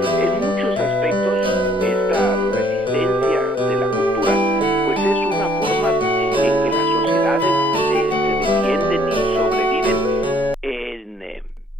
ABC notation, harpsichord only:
X:1
M:3/4
L:1/8
Q:1/4=86
K:Em
V:1 name="Harpsichord"
[B,EG]4 [B,^DF]2 | [B,E]6 | [K:D] [B,DG]4 [A,DA]2 | [A,EG]4 [A,DF]2 |
[B,EG]2 [A,DF]2 [A,EG]2 |]
V:2 name="Harpsichord" clef=bass
E,, G,, B,, G,, F,, F, | G,, A,, B,, C, B,, A,, | [K:D] G,, D, G, E, D, A,, | C, D, E, C, D, D,, |
G,, E,, A,, A, A,, C, |]